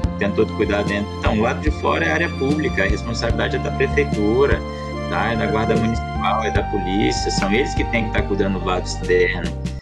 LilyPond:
<<
  \new Staff \with { instrumentName = "Violin section" } { \time 4/4 \key g \minor \tempo 4 = 74 c'''2 d'''2 | c'''1 | bes''2 a''8 bes''4 r8 | }
  \new Staff \with { instrumentName = "Flugelhorn" } { \time 4/4 \key g \minor c''8 a'2 r4 d''8 | f''4 d''8 c''8 d''8 f''4 g''8~ | g''2. r4 | }
  \new Staff \with { instrumentName = "Grand piano" } { \time 4/4 \key g \minor f8 c'8 f8 c'8 f8 c'8 f8 c'8 | d8 a8 f'8 a'8 f'8 a'8 f'8 a8 | g8 d'8 g'8 bes'8 g'8 d''8 bes'8 d'8 | }
  \new Staff \with { instrumentName = "String section" } { \time 4/4 \key g \minor << { <a c' f'>1~ | <a c' f'>1 | <g bes g'>1 | } \\ { d1~ | d1~ | d1 | } >> }
  \new Staff \with { instrumentName = "Fingered electric bass" } { \clef bass \time 4/4 \key g \minor f,4. f,8 f,4. c,8 | d,4. d,4 d,4. | g,,4. g,,8 g,,4. c,8 | }
  \new DrumStaff \with { instrumentName = "Drums" } \drummode { \time 4/4 <bd tomfh>8. tomfh16 sn8 <bd tomfh>8 <bd tomfh>4 sn16 tomfh16 <bd tomfh>8 | <bd tomfh>8. tomfh16 sn8 <bd tomfh>8 r4 sn16 tomfh16 tomfh8 | <bd tomfh>8. tomfh16 sn8 <bd tomfh>8 bd4 sn8 sn16 sn16 | }
>>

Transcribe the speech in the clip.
tentou te cuidar dentro. Então, o lado de fora é área pública, a responsabilidade é da prefeitura, tá? É da guarda municipal, é da polícia, são eles que têm que estar tá cuidando do lado externo.